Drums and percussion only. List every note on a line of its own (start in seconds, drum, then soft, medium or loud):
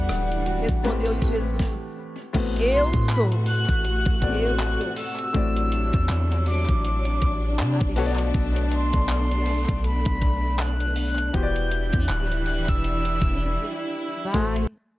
0.09 cross-stick loud
0.09 closed hi-hat medium
0.32 closed hi-hat soft
0.46 closed hi-hat medium
0.69 kick medium
0.69 closed hi-hat soft
0.84 closed hi-hat medium
1.06 closed hi-hat medium
1.22 kick medium
1.22 closed hi-hat medium
1.59 kick loud
1.59 snare medium
2.34 kick loud
2.34 closed hi-hat medium
2.34 crash loud
2.56 closed hi-hat medium
2.72 closed hi-hat medium
2.93 kick loud
2.93 closed hi-hat medium
3.09 clap loud
3.09 closed hi-hat medium
3.32 closed hi-hat soft
3.46 open hi-hat medium
3.69 kick medium
3.69 closed hi-hat medium
3.85 closed hi-hat medium
4.05 kick loud
4.05 closed hi-hat medium
4.22 kick medium
4.22 closed hi-hat medium
4.60 clap loud
4.60 closed hi-hat medium
4.81 closed hi-hat soft
4.96 open hi-hat medium
5.19 closed hi-hat medium
5.34 kick loud
5.34 closed hi-hat medium
5.56 closed hi-hat medium
5.72 closed hi-hat medium
5.93 kick loud
5.93 closed hi-hat medium
6.09 clap loud
6.09 closed hi-hat medium
6.32 closed hi-hat soft
6.46 open hi-hat medium
6.69 kick medium
6.69 closed hi-hat soft
6.85 closed hi-hat medium
7.05 closed hi-hat medium
7.22 kick medium
7.22 closed hi-hat medium
7.59 clap loud
7.59 closed hi-hat medium
7.80 kick loud
7.80 closed hi-hat soft
7.96 open hi-hat medium
8.18 closed hi-hat medium
8.34 kick loud
8.34 closed hi-hat medium
8.56 closed hi-hat medium
8.72 closed hi-hat medium
8.93 kick loud
8.93 closed hi-hat medium
9.09 clap loud
9.09 closed hi-hat medium
9.31 closed hi-hat soft
9.46 open hi-hat medium
9.69 kick medium
9.69 closed hi-hat medium
9.84 closed hi-hat medium
10.05 kick loud
10.05 closed hi-hat medium
10.22 kick loud
10.22 closed hi-hat medium
10.59 clap loud
10.59 closed hi-hat medium
10.80 closed hi-hat soft
10.96 open hi-hat medium
11.18 closed hi-hat medium
11.34 kick loud
11.34 closed hi-hat medium
11.56 closed hi-hat medium
11.71 closed hi-hat medium
11.93 kick loud
11.93 closed hi-hat medium
12.09 clap loud
12.09 closed hi-hat medium
12.32 closed hi-hat soft
12.46 open hi-hat medium
12.68 kick medium
12.68 closed hi-hat medium
12.84 closed hi-hat medium
13.05 closed hi-hat medium
13.21 kick loud
13.21 closed hi-hat medium
14.34 kick loud
14.34 closed hi-hat medium
14.56 closed hi-hat medium